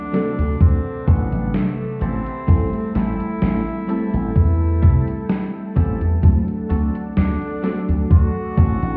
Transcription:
Already playing: F#3 A3 C4 D4 A4 D5 F#5 A5
0.12 C3 F#3 A3 C4 D4 F#4 A4, snare, closed hi-hat
0.39 D2, closed hi-hat
0.61 D2 C4, kick, closed hi-hat
1.07 A1 B3 C4 D4 F#4 A4, kick, closed hi-hat
1.32 A1, closed hi-hat
1.54 A3, snare, closed hi-hat
2.01 A1 C4 E4 G4 A4 E5 G5, closed hi-hat
2.26 closed hi-hat
2.47 A1 G3 A3 C4 E4 A4, kick, closed hi-hat
2.73 closed hi-hat
2.95 A1 C4 E4 G4 A4, snare, closed hi-hat
3.20 muted slap bass stroke, closed hi-hat
3.42 A1, snare, closed hi-hat
3.67 closed hi-hat
3.87 G3 A3 C4 E4 G4 A4, closed hi-hat
4.14 A1, closed hi-hat
4.36 E2, kick, closed hi-hat
4.82 C2 C4 E4 G4 A4, kick, closed hi-hat
5.08 closed hi-hat
5.29 snare, closed hi-hat
5.76 A1 C4 E4 G4 A4, kick, closed hi-hat
6.01 E2, closed hi-hat
6.22 D2 F#3 A3 C4 D4 A4 D5 F#5, kick, closed hi-hat
6.48 closed hi-hat
6.69 D2 C4 D4 F#4 A4, closed hi-hat
6.95 closed hi-hat
7.17 D2 D4, snare, closed hi-hat
7.42 closed hi-hat
7.62 F#3 A3 C4 D4 F#4 A4, snare, closed hi-hat
7.89 D2, closed hi-hat
8.11 D2 F#4, kick, closed hi-hat
8.57 A1 C4 D4 F#4 A4, kick, closed hi-hat
8.82 A1, closed hi-hat

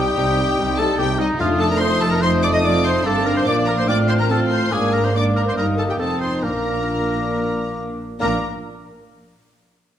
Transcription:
Already playing: C2 C3 G3 D#4 G4 G5 D#6
0.17 C2 C3 G3 D#4
0.39 G3 D#4
0.58 C2 C3 G3 D#4
0.78 G3 D#4 A4 A5
0.98 C2 C3 G3 D#4 G4 G5
1.19 G3 D#4 D#5
1.39 F1 F2 A3 D4 D#4 F4 F5 D#6
1.59 A4 A5
1.70 A#4 A#5
1.79 A3 C4 D#4 C5 C6
1.83 D#6
2.01 A4 A5
2.11 A#4 A#5
2.21 A3 D#4 C5 C6 D#6
2.43 D5 D6
2.53 D#5 D#6
2.65 C4 F4 D5 D6
2.85 C5 C6
3.05 G1 G2 A#3 C4 D4 A4 A5 D6
3.26 A#4 A#5
3.36 C5 C6
3.46 A#1 A#2 A#3 D4 D5 D6
3.66 A#4 A#5
3.77 C5 C6
3.88 A1 A2 A3 C4 D4 F4 D5 D6 F6
4.09 C5 C6
4.19 A#4 A#5
4.30 A3 C4 F4 A4 A5 F6
4.51 C5 C6
4.71 G#1 G#2 A#3 D4 G#4 G#5 D6
4.93 A#4 A#5
5.04 C5 C6
5.14 A#3 D4 D5 D6
5.35 A#4 A#5
5.46 C5 C6
5.56 G1 G2 A#3 D#4 A#4 A#5 D#6
5.77 A4 A5
5.88 G4 G5
5.98 F1 F2 C4 D#4 A4 A5 D#6
6.21 C5 C6
6.43 A#1 A#2 A#3 D4 A#4 A#5 D6
8.19 A#1 A#2 A#3 D4 A#4 A#5 D6

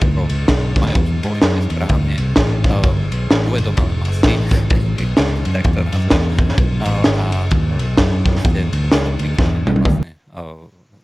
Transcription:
0.01 D2, kick, ride
0.29 C#2, ride
0.48 B1, kick, snare, ride
0.76 D2, kick, snare, ride
0.86 snare
0.95 E2, kick, ride
1.23 G#2, ride
1.42 F#2, snare, ride
1.70 E2, ride
1.89 D2, kick, ride
2.18 C2, ride
2.36 A1, kick, snare, ride
2.64 kick, snare, ride
2.83 G1, kick, ride
3.11 B1, ride
3.30 A1, snare, ride
3.58 G1, ride
3.77 E1, kick, ride
4.05 F#1, ride
4.23 A1, kick, snare, ride
4.51 G#1, kick, snare, ride
4.70 A1, kick, ride
4.98 B1, ride
5.17 C#2, snare, ride
5.45 F#2, ride
5.64 E2, kick, ride
5.92 F#2, ride
6.10 E2, kick, snare, ride
6.38 kick, ride
6.49 snare
6.58 B1, kick, ride
6.85 A1, ride
7.04 G#1, snare, ride
7.32 F#1, ride
7.51 D#2, kick, ride
7.78 B1, ride
7.98 F#2, kick, snare, ride
8.26 kick, snare, ride
8.36 snare
8.45 E2, kick, ride
8.72 D2, ride
8.91 C#2, snare, ride
9.19 D2, ride
9.38 E2, kick, snare
9.65 B1, high tom
9.76 high tom
9.85 D2, kick, mid tom

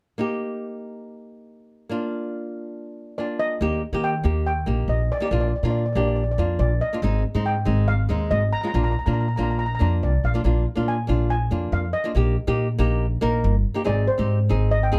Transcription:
0.18 A#3 D#4 G4
1.89 A#3 D4 F4
3.18 A#3 D4 F4 D5
3.39 D#5
3.61 D#2 A#3 D#4 G4
3.93 D#3 A#3 D#4 G4
4.04 G5
4.24 D#2 A#3 D#4 G4
4.47 G5
4.66 A#1 A#3 D#4 G4
4.88 A#1 D#5
5.12 D5
5.18 A#3 D#4 D5
5.22 G4 D5
5.31 A#1 A#3 D4 F4 D5
5.40 D5
5.48 D5
5.56 D5
5.63 A#2 A#3 D4 F4 D5
5.70 D5
5.78 D5
5.86 D5
5.93 A#1 A#3 D4 G4 D5
6.01 D5
6.08 D5
6.16 D5
6.24 D5
6.31 D5
6.38 F2 A#3 D4 F4 D5
6.59 A#1 D5
6.81 D#5
6.93 A#3 D4 F4
7.02 G#1 G#3 C4 D#4
7.35 G#2 G#3 C4 D#4
7.46 G5
7.65 G#1 G#3 C4 D#4
7.88 F5
8.09 D#2 G#3 C4 D#4
8.31 G#1 D#5
8.53 A#5
8.61 G#3 C4 F4 A#5
8.67 A#5
8.74 A#1 A#3 D4 F4 A#5
8.84 A#5
8.92 A#5
8.99 A#5
9.06 A#2 A#3 D4 F4 A#5
9.13 A#5
9.21 A#5
9.28 A#5
9.36 A#1 A#3 D4 F4 A#5
9.43 A#5
9.51 A#5
9.59 A#5
9.66 A#5
9.75 A#5
9.79 F2 A#3 D4 F4 A#5
10.03 C2 D5
10.24 A#1 F5
10.34 A#3 D4 F4
10.44 A#1 A#3 D4 F4
10.75 A#2 A#3 D4 F4
10.88 G#5
11.07 A#1 A#3 D4 F4
11.30 G#5
11.51 F2 A#3 D4 F4
11.72 F2 F5
11.93 D#5
12.04 A#3 D4 F4
12.15 A#1 A#3 D#4 G4
12.47 A#2 A#3 D#4 G4
12.79 A#1 A#3 D#4 G4
13.21 A#1 A#3 D#4 A#4
13.44 G1
13.74 A#3 D#4 G4
13.84 G#1 C4 D#4 G#4 D5
14.07 C5
14.18 G#2 C4 D#4 G4
14.49 G#1 C4 D#4 G#4
14.71 D#5
14.83 G5
14.92 D#2 C4 D#4 G#4

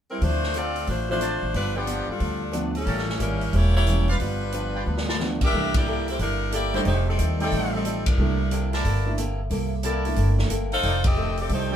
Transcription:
0.11 G3 C4 E4 A#4
0.21 D2 D3 F3 A3 C4 D4 E4 F4 C5, kick, open hi-hat
0.43 snare
0.54 D3 A3 C4 F4 A4 D5, closed hi-hat
0.76 open hi-hat
0.87 A1 D3 A3 C4 D4 F4 C5, kick, open hi-hat
1.09 F3 A3 C4 D4 E4 F4 C5
1.20 D3 A3 C4 F4 C5 D5 A5, closed hi-hat
1.42 A1
1.53 G1 G2 F3 G3 B3 D4 F4 B4, kick, open hi-hat
1.75 F3 B3 D4 F4 G4 B4 D5 G5
1.86 G2 F3 B3 D4, closed hi-hat
2.08 G3 D4 F4 A4, muted upright bass stroke
2.18 D2 G2 F3 B3 D4, kick, open hi-hat
2.52 G2 F3 A3 B3 D4, closed hi-hat
2.75 G3 C#4 E4 A4, open hi-hat
2.85 A1 A2 G3 A#3 C#4 G4 A#4 C#5 A5, kick, open hi-hat
2.98 snare
3.09 snare
3.19 G#1 A2 G3 A#3 C#4 E4 A#4, closed hi-hat
3.41 open hi-hat
3.52 E1 A2 G3 A#3 C#4 E4 G4 C#5, kick, open hi-hat
3.76 A#3 E4 G4 C#5
3.85 A2 E3 G3 A#3 C#4, closed hi-hat
4.08 G3 D4 F4 B4 D5 F5, open hi-hat
4.19 G1 G2 F3 B3 D4, kick, open hi-hat
4.52 G2 F3 B3 D4, closed hi-hat
4.75 F4 B4 D5 G5
4.85 D2 G2 F3 B3 D4
4.97 snare
5.08 F4 B4 D5 A5, snare
5.18 G2 F3 A3 B3 D4, snare
5.41 D4 G4 A#4 E5, kick, crash
5.52 C2 C3 E3 A3 A#3 D4 E4 A4, kick
5.74 A#3 E4 G4 D5, kick, ride
5.86 C3 A#3 E4 A4
6.08 A#3 E4 G4 C5, open hi-hat
6.18 G1 C3 G3 A#3 D4 E4 A4 A#4, kick, open hi-hat
6.51 C3 A#3 E4 G4 A4 D5, closed hi-hat
6.73 G3 A3 A#3 D4 D#4 E4 G4 A4 C5 D5 G5, open hi-hat
6.84 F1 F2 D#3 A3 D4 D#4 G4 C5, kick, open hi-hat
7.09 G3 C4 D#4 A4
7.18 D#2 F2 D#3 A3 D4, closed hi-hat
7.39 G3 A3 C4 D#4 A4 D5 G5, open hi-hat
7.51 A1 F2 D#3 A3 D4, kick, open hi-hat
7.74 G3 C4 D#4 A4
7.85 F2 D#3 A3 D4, closed hi-hat
8.06 G3 D4 E4 A#4, kick, ride
8.18 C2 C3 A3 A#3 D4 E4 A4
8.51 C3 A#3 E4 A4, closed hi-hat
8.73 E4 A#4 D5 A5, snare, open hi-hat
8.84 G1 C3 A#3 E4 A4, kick, open hi-hat
9.05 A3 A#3 D4 E4
9.17 C3 A#3 E4 A4, closed hi-hat
9.50 C2 C3 A#3 E4 A4, kick, open hi-hat
9.83 C3 A#3 E4 A4 A#4 D5 A5, closed hi-hat
10.04 A3 A#3 D4 E4, open hi-hat
10.15 G1 C3 A#3 E4 A4, kick, open hi-hat
10.39 snare
10.50 G1 C3 A#3 E4 A4, closed hi-hat
10.72 D#4 A4 C5 F5, open hi-hat
10.82 F1 F2 D#3 A3 D4 D#4 A4 D5 G5, kick, open hi-hat
11.04 C4 G4 A4 D#5, kick, ride
11.15 F2 D#3 A3 D4
11.37 C4 G4 A4 D5, open hi-hat
11.49 C2 F2 D#3 A3 D4, kick, open hi-hat
11.53 A3 D#4 G4 C5
11.70 A3 D4 D#4 G4 A4 D5 G5

